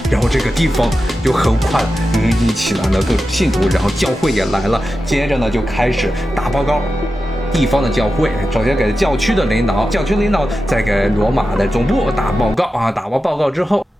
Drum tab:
CC |----------------|----------------|----------------|x---------------|
RD |--x---x---x---x-|--x---x---x---x-|--x---x---x---x-|----------------|
HH |x-x-x-x-x-x-x-x-|x-x-x-x-x-x-x-x-|x-x-x-x-x-x-x-x-|----------------|
SD |---oo----o--o---|---oo-------o-oo|-o-oo----o-oo---|----------------|
BD |o-o-------o--o--|o-o-------o-----|o-o-------o-----|----------------|

CC |----------------|----------------|----------------|----------------|
RD |----------------|----------------|----------------|----------------|
HH |----------------|----------------|----------------|----------------|
SD |----------------|----------------|----------------|----------------|
BD |----------------|----------------|----------------|----------------|

CC |----------------|
RD |----------------|
HH |----------------|
SD |----------------|
BD |----------------|